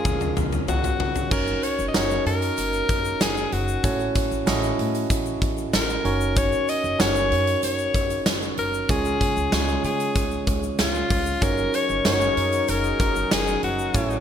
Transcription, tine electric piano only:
0.00 1.33 C#3 medium
0.00 1.31 C#4 medium
0.00 1.33 F4 medium
0.00 1.33 G#4 medium
0.00 0.29 A#4 medium
0.00 1.32 C#5 medium
1.31 1.74 C#4 medium
1.31 1.75 D#4 medium
1.31 1.75 F#4 medium
1.31 1.75 A#4 medium
1.31 1.75 C#5 medium
1.94 2.81 C#4 medium
1.94 2.81 D#4 medium
1.94 2.81 F#4 medium
1.94 2.82 A#4 medium
1.94 2.82 D#5 medium
3.83 4.75 A2 medium
3.83 4.27 C#4 medium
3.83 4.27 E4 medium
3.83 4.27 F#4 medium
3.83 4.28 A4 medium
3.83 4.28 C#5 medium
4.46 5.34 C#4 medium
4.46 5.34 E4 medium
4.46 5.34 F#4 medium
4.46 5.34 A4 medium
4.46 5.34 D#5 loud
6.04 6.81 C#4 medium
6.04 6.81 D#4 medium
6.04 6.81 F#4 medium
6.04 6.81 A#4 medium
6.04 6.81 C#5 medium
6.99 7.86 C#4 medium
6.99 7.86 D#4 medium
6.99 7.87 F#4 medium
6.99 7.87 A#4 medium
6.99 7.87 C#5 medium
8.89 9.80 C#3 medium
8.89 9.33 G#3 medium
8.89 9.33 C#4 medium
8.89 9.33 F4 medium
8.89 9.33 G#4 medium
8.89 9.33 C#5 medium
9.52 10.39 G#3 medium
9.52 10.39 C#4 medium
9.52 10.39 F4 medium
9.52 10.40 G#4 medium
9.52 10.40 C#5 medium
11.41 11.85 C#4 medium
11.41 11.85 D#4 medium
11.41 11.85 F#4 medium
11.41 11.86 A#4 medium
11.41 11.86 C#5 medium
12.05 12.92 C#4 medium
12.05 12.92 D#4 medium
12.05 12.92 F#4 medium
12.05 12.92 A#4 medium
12.05 12.92 C#5 medium
13.94 14.21 A2 medium
13.94 14.21 C#4 medium
13.94 14.21 E4 medium
13.94 14.21 F#4 medium
13.94 14.21 A4 medium
13.94 14.21 C#5 medium

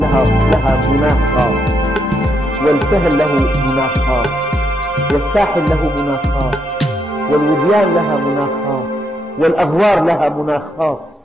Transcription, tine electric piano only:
0.00 0.36 G3 medium
0.00 0.36 A3 medium
0.00 0.36 C4 medium
0.00 0.36 E4 medium
0.00 0.37 A4 medium
0.39 0.49 G3 medium
0.39 0.50 A3 medium
0.39 0.50 C4 medium
0.39 0.50 E4 medium
0.39 0.50 A4 medium
0.80 1.21 G3 medium
0.80 1.22 A3 medium
0.80 1.22 C4 medium
0.80 1.22 E4 medium
0.80 1.22 A4 medium
1.25 1.79 G3 medium
1.25 1.79 A3 medium
1.25 1.79 C4 medium
1.25 1.80 E4 medium
1.25 1.80 A4 medium
1.83 2.21 G3 medium
1.83 2.21 A3 medium
1.83 2.21 C4 medium
1.83 2.22 E4 medium
1.83 2.22 C5 medium

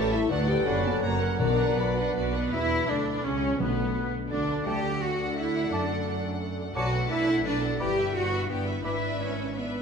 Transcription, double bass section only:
0.00 0.26 A1 medium
0.30 0.62 D2 medium
0.66 0.98 F#1 medium
1.03 1.36 F#1 medium
1.40 1.74 B1 medium
1.77 2.11 B1 medium
2.16 2.49 B1 medium
2.53 2.86 E2 medium
2.89 3.24 D2 medium
3.25 3.59 C#2 medium
3.60 4.12 B1 medium
4.31 4.64 D2 medium
4.67 5.68 D2 medium
5.73 6.76 F#2 medium
6.75 7.06 B1 medium
7.11 7.41 B1 medium
7.45 7.76 B1 medium
7.80 8.11 G1 medium
8.15 8.45 G1 medium
8.50 8.81 G1 medium
8.84 9.82 G#1 medium

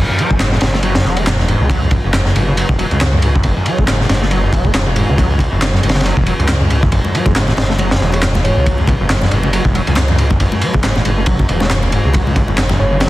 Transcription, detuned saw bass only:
0.31 0.57 F#1 loud
0.62 1.01 F#1 loud
1.05 1.55 E1 medium
1.61 1.99 C#2 medium
2.04 2.31 F#1 loud
2.35 2.64 F#1 loud
2.69 2.84 E1 medium
2.91 3.40 C#2 medium
3.44 3.53 F#1 medium
3.79 4.05 F#1 loud
4.09 4.49 F#1 medium
4.53 5.03 E1 medium
5.09 5.47 C#2 medium
5.52 5.79 F#1 loud
5.84 6.12 F#1 loud
6.17 6.32 E1 loud
6.39 6.88 C#2 medium
6.92 7.01 F#1 loud
7.26 7.53 F#1 loud
7.57 7.97 F#1 medium
8.01 8.51 E1 medium
8.57 8.95 C#2 medium
9.00 9.27 F#1 loud
9.32 9.60 F#1 loud
9.65 9.80 E1 loud
9.87 10.36 C#2 medium
10.41 10.49 F#1 medium
10.75 11.01 F#1 loud
11.06 11.45 F#1 medium
11.49 11.99 E1 medium
12.05 12.42 C#2 medium
12.48 12.75 F#1 loud
12.79 13.08 F#1 medium

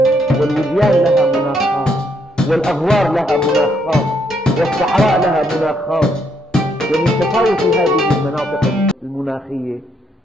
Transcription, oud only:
0.05 0.11 D4 medium
0.12 0.19 D4 medium
0.20 0.27 D4 medium
0.28 0.33 D4 soft
0.34 0.41 D4 medium
0.42 0.48 D4 soft
0.49 0.56 D4 medium
0.57 0.62 D4 soft
0.63 0.71 D4 medium
0.83 0.94 C4 medium
0.93 1.06 A#3 medium
1.06 1.16 C4 medium
1.17 1.33 D4 medium
1.33 1.54 D#4 medium
1.55 1.60 F#4 medium
1.60 2.67 G4 medium
3.28 3.48 A4 medium
3.49 3.54 C5 medium
3.55 3.92 A#4 medium
3.93 4.30 A4 loud
4.30 4.56 A#4 medium
4.56 4.64 A4 medium
4.65 4.77 G4 medium
4.77 4.87 F#4 medium
4.88 4.99 G4 medium
5.00 5.07 F#4 medium
5.08 5.23 F#4 medium
5.22 5.42 D#4 medium
5.43 5.49 D#4 medium
5.49 6.20 D4 medium
6.55 6.80 G4 medium
6.81 6.93 A#4 medium
6.94 7.07 A#4 loud
7.07 7.21 A4 loud
7.22 7.29 G4 medium
7.30 7.45 F#4 medium
7.30 7.33 G4 medium
7.46 7.59 G4 medium
7.60 7.72 A4 medium
7.72 7.86 A#4 medium
7.86 7.98 F#4 medium
7.98 8.37 G4 medium
8.37 8.64 D4 medium
8.63 8.91 G3 medium

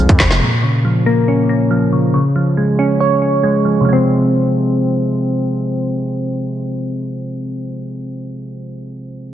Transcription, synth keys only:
0.00 0.43 F2 medium
0.00 0.20 C3 medium
0.00 0.43 F3 medium
0.00 0.43 G#3 medium
0.00 0.42 C4 medium
0.20 0.41 C3 medium
0.42 1.49 A#2 medium
0.63 1.71 C#3 medium
0.85 1.69 F3 medium
1.06 1.48 A#3 loud
1.28 2.14 C#4 medium
1.49 2.14 A#3 medium
1.71 2.14 F3 medium
1.93 2.13 C#3 medium
2.14 3.22 C#3 medium
2.36 3.44 F3 medium
2.57 3.42 G#3 medium
2.79 3.21 C#4 medium
3.00 3.87 C#5 medium
3.22 3.87 C#4 medium
3.43 3.87 G#3 medium
3.65 3.84 F3 medium
3.81 6.87 C3 medium
3.85 6.91 F3 medium
3.85 6.95 G#3 medium
3.93 6.99 C4 medium

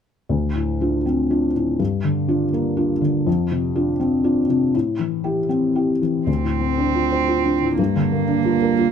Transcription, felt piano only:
0.29 1.75 D2 soft
0.55 0.95 A2 soft
0.81 1.03 D4 soft
0.81 1.03 F4 soft
1.06 1.45 C4 soft
1.30 1.52 D4 soft
1.30 1.52 F4 soft
1.55 1.80 A2 soft
1.79 3.23 G2 soft
2.04 2.43 D3 soft
2.28 2.50 D4 soft
2.28 2.50 F4 soft
2.53 2.92 A#3 soft
2.77 2.99 D4 soft
2.77 2.99 F4 soft
3.02 3.26 D3 soft
3.26 4.70 F2 soft
3.52 3.90 C3 soft
3.75 3.97 D4 soft
3.75 3.97 F4 soft
4.00 4.39 C4 soft
4.24 4.46 D4 soft
4.24 4.46 F4 soft
4.49 4.74 C3 soft
4.74 6.24 A2 soft
4.99 5.40 E3 soft
5.24 5.47 E4 soft
5.24 5.47 G4 soft
5.49 5.91 C4 soft
5.75 5.99 E4 soft
5.75 5.99 G4 soft
6.02 6.28 E3 soft
6.27 7.74 D2 soft
6.44 6.71 A2 soft
6.61 6.88 C4 soft
6.78 7.05 D4 soft
6.95 7.22 F4 soft
7.12 7.38 C5 soft
7.28 7.55 F4 soft
7.45 7.72 D4 soft
7.62 7.79 A2 soft
7.79 8.92 G2 soft
7.96 8.21 D3 soft
8.12 8.38 A#3 soft
8.28 8.54 D4 soft
8.45 8.71 F4 soft
8.62 8.88 A#4 soft
8.79 8.92 F4 soft

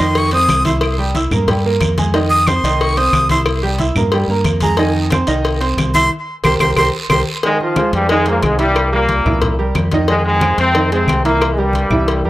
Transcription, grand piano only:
0.00 0.27 D#3 medium
0.00 0.27 D#4 medium
0.00 0.27 D#5 medium
0.33 0.60 C4 medium
0.33 0.60 C5 medium
0.33 0.60 C6 medium
0.65 0.92 E4 medium
0.65 0.93 E5 medium
0.65 0.93 E6 medium
0.98 1.12 G3 medium
0.98 1.12 G4 medium
0.98 1.13 G5 medium
1.15 1.29 E4 medium
1.15 1.29 E5 medium
1.15 1.29 E6 medium
1.32 1.46 A#3 medium
1.32 1.46 A#4 medium
1.32 1.46 A#5 medium
1.48 1.62 G3 medium
1.48 1.62 G4 medium
1.48 1.62 G5 medium
1.66 1.92 A#3 medium
1.66 1.92 A#4 medium
1.66 1.93 A#5 medium
1.98 2.11 G#3 medium
1.98 2.12 G#4 medium
1.98 2.12 G#5 medium
2.14 2.41 D#3 medium
2.14 2.41 D#4 medium
2.14 2.42 D#5 medium
2.48 2.61 C4 medium
2.48 2.61 C5 medium
2.48 2.62 C6 medium
2.64 2.91 D#3 medium
2.64 2.91 D#4 medium
2.64 2.91 D#5 medium
2.97 3.24 C4 medium
2.97 3.24 C5 medium
2.97 3.25 C6 medium
3.31 3.58 E4 medium
3.31 3.58 E5 medium
3.31 3.58 E6 medium
3.63 3.76 G3 medium
3.63 3.77 G4 medium
3.63 3.77 G5 medium
3.80 3.93 E4 medium
3.80 3.94 E5 medium
3.80 3.94 E6 medium
3.96 4.10 A#3 medium
3.96 4.10 A#4 medium
3.96 4.10 A#5 medium
4.13 4.27 G3 medium
4.13 4.27 G4 medium
4.13 4.27 G5 medium
4.30 4.57 A#3 medium
4.30 4.57 A#4 medium
4.30 4.57 A#5 medium
4.62 4.76 G#3 medium
4.62 4.76 G#4 medium
4.62 4.76 G#5 medium
4.78 5.06 D#3 medium
4.78 5.06 D#4 loud
4.78 5.06 D#5 medium
5.12 5.25 C4 medium
5.12 5.26 C5 medium
5.12 5.26 C6 medium
5.27 5.55 D#3 medium
5.27 5.55 D#4 loud
5.27 5.55 D#5 medium
5.61 5.88 C4 medium
5.61 5.88 C5 medium
5.61 5.89 C6 medium
5.95 6.08 E4 medium
5.95 6.09 E5 medium
5.95 6.09 E6 medium
6.46 6.56 G4 loud
6.46 6.56 A#4 loud
6.46 6.56 C5 loud
6.62 6.72 G4 medium
6.62 6.72 A#4 loud
6.62 6.72 C5 medium
6.78 6.89 G4 loud
6.78 6.89 A#4 loud
6.78 6.89 C5 loud
7.12 7.22 G4 loud
7.12 7.22 A#4 medium
7.12 7.22 C5 medium
7.45 7.72 D#3 medium
7.45 7.72 D#4 medium
7.45 7.72 D#5 medium
7.77 8.04 G#3 medium
7.77 8.04 G#4 medium
7.77 8.05 C5 medium
8.11 8.24 D#3 medium
8.11 8.24 D#4 medium
8.11 8.24 D#5 medium
8.27 8.54 G#3 medium
8.27 8.54 G#4 medium
8.27 8.54 C5 medium
8.59 8.86 E3 medium
8.59 8.87 E4 medium
8.59 8.87 E5 loud
8.92 9.19 G3 medium
8.92 9.20 G4 medium
8.92 9.20 A#4 medium
9.25 9.53 E3 medium
9.25 9.53 E4 medium
9.25 9.53 E5 medium
9.59 9.86 G3 medium
9.59 9.86 G4 medium
9.59 9.86 A#4 medium
9.93 10.06 D#3 medium
9.93 10.07 D#4 medium
9.93 10.07 D#5 medium
10.09 10.36 D#3 medium
10.09 10.36 D#4 medium
10.09 10.36 D#5 medium
10.42 10.69 G#3 medium
10.42 10.69 G#4 medium
10.42 10.69 C5 medium
10.75 10.89 D#3 medium
10.75 10.89 D#4 medium
10.75 10.89 D#5 medium
10.92 11.19 G#3 medium
10.92 11.19 G#4 medium
10.92 11.19 C5 medium
11.25 11.52 E3 medium
11.25 11.52 E4 loud
11.25 11.52 E5 medium
11.58 11.85 G3 medium
11.58 11.85 G4 medium
11.58 11.86 A#4 medium
11.91 12.18 E3 medium
11.91 12.19 E4 medium
11.91 12.19 E5 medium
12.25 12.30 G3 medium
12.25 12.30 G4 medium
12.25 12.30 A#4 medium

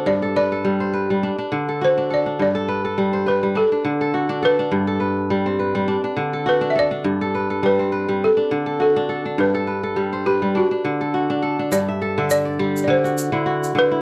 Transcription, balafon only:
0.07 0.35 D5 medium
0.37 1.78 D5 medium
1.84 1.97 C5 medium
2.14 2.41 D5 medium
2.42 3.31 D5 medium
3.28 3.55 B4 medium
3.57 4.46 A4 medium
4.45 6.48 B4 medium
6.49 6.71 B4 medium
6.70 6.76 E5 medium
6.79 7.61 D5 medium
7.66 8.25 B4 medium
8.24 8.81 A4 medium
8.82 9.35 A4 medium
9.40 10.30 B4 medium
10.26 10.39 G4 medium
10.57 11.40 F#4 medium
11.72 12.30 D5 medium
12.31 12.79 D5 medium
12.84 12.89 D5 medium
12.90 13.44 C5 medium
13.79 14.01 B4 loud

